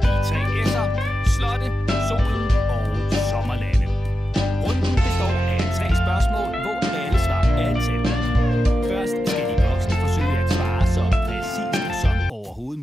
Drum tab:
CC |----------------|----------------|x---------------|----------------|
HH |x---x---x---x---|x---x---x---x---|----x---x---x---|x---x---x---x---|
SD |----o-------o---|----o-------o-oo|----o-------o---|----oo------o---|
BD |o-------o-----o-|o-------o-------|o-----o-o-----o-|o-----o-o-----o-|

CC |----------------|
HH |x---x---x---x---|
SD |----o-------o---|
BD |------o-o-----o-|